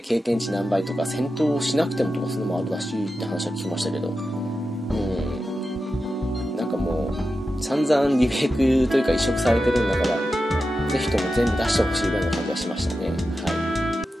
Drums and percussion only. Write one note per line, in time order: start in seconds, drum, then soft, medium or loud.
9.47 kick loud
9.47 closed hi-hat medium
9.76 closed hi-hat medium
9.93 kick medium
9.93 closed hi-hat soft
10.04 snare loud
10.04 clap medium
10.04 closed hi-hat medium
10.33 closed hi-hat medium
10.51 kick medium
10.51 closed hi-hat medium
10.61 closed hi-hat medium
10.90 closed hi-hat medium
11.07 kick medium
11.07 closed hi-hat medium
11.18 snare loud
11.18 clap medium
11.18 closed hi-hat medium
11.47 kick medium
11.47 closed hi-hat medium
11.65 closed hi-hat soft
11.75 kick loud
11.75 closed hi-hat medium
12.04 closed hi-hat medium
12.22 kick medium
12.22 closed hi-hat soft
12.33 snare loud
12.33 clap medium
12.33 closed hi-hat medium
12.62 closed hi-hat medium
12.79 kick loud
12.79 closed hi-hat medium
12.90 closed hi-hat medium
13.18 kick medium
13.18 closed hi-hat medium
13.37 closed hi-hat medium
13.47 snare loud
13.47 clap medium
13.47 closed hi-hat medium
13.75 closed hi-hat medium
13.93 closed hi-hat medium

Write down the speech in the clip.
経験値何倍とか戦闘をしなくてもとかそういうのもあるらしいって話は聞きましたけど。うん。なんかもう散々リメイクというか移植されてるんだからぜひとも全部出してほしいぐらいの感じはしましたね。はい。とい